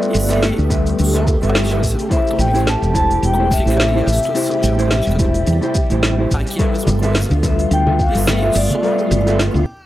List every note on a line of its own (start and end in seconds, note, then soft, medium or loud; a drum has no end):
0.00 0.26 G3 loud
0.00 4.03 A3 medium
0.00 1.78 B3 medium
0.00 0.26 F4 medium
0.00 6.55 G4 medium
0.00 0.27 A4 medium
0.00 0.27 B4 medium
0.00 0.40 D5 medium
0.00 0.27 E5 loud
0.00 shaker soft
0.15 0.51 G1 loud
0.15 open hi-hat soft
0.15 shaker medium
0.29 0.42 G3 medium
0.29 0.42 F4 medium
0.29 0.43 A4 medium
0.29 0.43 B4 medium
0.29 0.43 E5 loud
0.29 open hi-hat soft
0.29 shaker soft
0.43 snare loud
0.43 open hi-hat medium
0.43 shaker soft
0.58 0.93 D2 medium
0.58 shaker soft
0.69 1.10 G3 medium
0.69 1.10 F4 medium
0.69 1.10 A4 medium
0.69 1.11 B4 medium
0.69 1.11 E5 medium
0.69 kick loud
0.69 open hi-hat soft
0.69 shaker medium
0.86 open hi-hat soft
0.86 shaker soft
0.99 1.35 D2 medium
0.99 open hi-hat medium
0.99 shaker soft
1.13 1.26 G3 medium
1.13 1.27 F4 medium
1.13 1.27 A4 medium
1.13 1.27 B4 medium
1.13 1.28 E5 medium
1.27 kick loud
1.27 shaker medium
1.41 1.83 G1 medium
1.41 1.66 G3 medium
1.41 1.66 F4 medium
1.41 1.67 A4 medium
1.41 1.67 B4 medium
1.41 1.67 E5 loud
1.41 open hi-hat soft
1.41 shaker soft
1.55 snare loud
1.55 open hi-hat medium
1.55 shaker soft
1.69 1.81 G3 medium
1.69 1.81 F4 medium
1.69 1.81 A4 medium
1.69 1.81 B4 medium
1.69 1.82 E5 medium
1.83 1.94 A1 medium
1.83 6.56 C3 medium
1.83 kick medium
1.83 open hi-hat soft
1.83 shaker medium
1.99 open hi-hat soft
1.99 shaker soft
2.09 2.50 A3 loud
2.09 2.50 E4 medium
2.09 2.50 G4 medium
2.09 2.51 C5 loud
2.09 2.38 E5 medium
2.09 kick loud
2.09 open hi-hat medium
2.09 shaker soft
2.27 shaker soft
2.39 2.75 A1 loud
2.39 2.53 G5 loud
2.39 open hi-hat soft
2.39 shaker medium
2.53 2.67 A3 medium
2.53 2.67 E4 medium
2.53 2.67 G4 medium
2.53 2.68 C5 loud
2.53 open hi-hat soft
2.53 shaker soft
2.67 2.96 A5 loud
2.67 snare loud
2.67 open hi-hat medium
2.67 shaker soft
2.82 3.17 E1 medium
2.82 shaker soft
2.94 3.34 A3 medium
2.94 3.34 E4 medium
2.94 3.35 G4 medium
2.94 3.35 C5 medium
2.94 3.22 A5 loud
2.94 kick loud
2.94 open hi-hat soft
2.94 shaker medium
3.11 open hi-hat soft
3.11 shaker soft
3.23 3.59 E1 loud
3.23 3.53 G5 loud
3.23 open hi-hat medium
3.23 shaker soft
3.38 3.51 A3 medium
3.38 3.51 E4 medium
3.38 3.52 G4 medium
3.38 3.52 C5 medium
3.51 4.08 E5 loud
3.51 kick loud
3.51 shaker medium
3.65 4.01 A1 medium
3.65 3.90 A3 medium
3.65 3.91 E4 medium
3.65 3.91 G4 medium
3.65 3.91 C5 medium
3.65 open hi-hat soft
3.65 shaker soft
3.80 snare loud
3.80 open hi-hat medium
3.80 shaker soft
3.94 4.07 A3 medium
3.94 4.07 E4 medium
3.94 4.08 G4 medium
3.94 4.08 C5 medium
4.06 4.18 A1 medium
4.06 6.56 G3 medium
4.06 6.28 E5 medium
4.06 open hi-hat soft
4.06 shaker medium
4.23 open hi-hat soft
4.23 shaker soft
4.35 4.75 A3 loud
4.35 4.75 E4 medium
4.35 4.75 G4 medium
4.35 4.76 C5 loud
4.35 open hi-hat medium
4.35 shaker soft
4.51 shaker soft
4.63 5.00 A1 loud
4.63 open hi-hat soft
4.63 shaker medium
4.78 4.91 A3 loud
4.78 4.91 E4 medium
4.78 4.91 G4 medium
4.78 4.92 C5 loud
4.78 open hi-hat soft
4.78 shaker soft
4.91 snare medium
4.91 open hi-hat soft
4.91 shaker soft
5.07 5.41 E1 medium
5.07 shaker soft
5.18 5.59 A3 medium
5.18 5.59 E4 medium
5.18 5.59 G4 medium
5.18 5.60 C5 medium
5.18 kick loud
5.18 open hi-hat soft
5.18 shaker medium
5.34 open hi-hat soft
5.34 shaker soft
5.47 5.58 E2 medium
5.47 open hi-hat medium
5.47 shaker soft
5.61 5.75 A3 medium
5.61 5.75 E4 medium
5.61 5.76 G4 medium
5.61 5.76 C5 medium
5.61 shaker soft
5.75 kick loud
5.75 shaker medium
5.90 6.26 A1 medium
5.90 6.15 A3 medium
5.90 6.15 E4 medium
5.90 6.15 G4 medium
5.90 6.16 C5 medium
5.90 open hi-hat soft
5.90 shaker soft
6.03 snare loud
6.03 open hi-hat medium
6.03 shaker soft
6.18 6.31 A3 medium
6.18 6.31 E4 medium
6.18 6.32 G4 medium
6.18 6.32 C5 medium
6.31 6.42 A1 medium
6.31 kick medium
6.31 open hi-hat soft
6.31 shaker medium
6.47 open hi-hat soft
6.47 shaker soft
6.58 6.99 G3 loud
6.58 9.66 A3 medium
6.58 9.66 B3 medium
6.58 6.99 F4 medium
6.58 9.66 F4 loud
6.58 6.99 A4 medium
6.58 6.99 B4 medium
6.58 7.00 E5 loud
6.58 kick loud
6.58 open hi-hat medium
6.58 shaker soft
6.75 shaker soft
6.87 7.24 G1 loud
6.87 open hi-hat soft
6.87 high bongo soft
6.87 high conga medium
6.87 shaker medium
7.01 7.15 G3 medium
7.01 7.15 F4 medium
7.01 7.16 A4 medium
7.01 7.16 B4 medium
7.01 7.16 E5 loud
7.01 open hi-hat soft
7.01 shaker soft
7.15 snare medium
7.15 open hi-hat medium
7.15 shaker soft
7.30 7.66 D2 medium
7.30 high conga medium
7.30 shaker soft
7.42 7.83 G3 medium
7.42 7.83 F4 medium
7.42 7.83 A4 medium
7.42 7.84 B4 medium
7.42 7.84 E5 medium
7.42 7.58 E5 medium
7.42 kick loud
7.42 open hi-hat soft
7.42 low conga medium
7.42 shaker medium
7.59 open hi-hat soft
7.59 shaker soft
7.71 8.07 D2 medium
7.71 8.01 G5 loud
7.71 open hi-hat medium
7.71 shaker soft
7.86 7.99 G3 medium
7.86 7.99 F4 medium
7.86 8.00 A4 medium
7.86 8.00 B4 medium
7.86 8.00 E5 medium
7.86 high conga medium
7.99 8.27 F5 loud
7.99 kick loud
7.99 shaker medium
8.14 8.50 G1 medium
8.14 8.39 G3 medium
8.14 8.39 F4 medium
8.14 8.40 A4 medium
8.14 8.40 B4 medium
8.14 8.40 E5 medium
8.14 open hi-hat soft
8.14 shaker soft
8.27 8.57 E5 loud
8.27 snare medium
8.27 open hi-hat soft
8.27 high conga medium
8.27 shaker soft
8.42 8.55 G3 medium
8.42 8.56 F4 medium
8.42 8.56 A4 medium
8.42 8.56 B4 medium
8.42 8.57 E5 loud
8.42 high bongo medium
8.55 8.66 G1 loud
8.55 9.36 D5 medium
8.55 open hi-hat soft
8.55 shaker medium
8.70 open hi-hat soft
8.70 high conga medium
8.70 shaker soft
8.82 9.23 G3 loud
8.82 9.23 F4 medium
8.82 9.23 A4 loud
8.82 9.24 B4 medium
8.82 9.24 E5 loud
8.82 open hi-hat medium
8.82 shaker soft
8.99 shaker soft
9.11 9.48 G1 loud
9.11 open hi-hat soft
9.11 high bongo soft
9.11 high conga medium
9.11 shaker medium
9.26 9.39 G3 loud
9.26 9.40 F4 medium
9.26 9.40 A4 medium
9.26 9.40 B4 medium
9.26 9.40 E5 loud
9.26 open hi-hat soft
9.26 shaker soft
9.39 snare medium
9.39 open hi-hat medium
9.39 shaker soft
9.54 9.66 D2 medium
9.54 high conga medium
9.54 shaker soft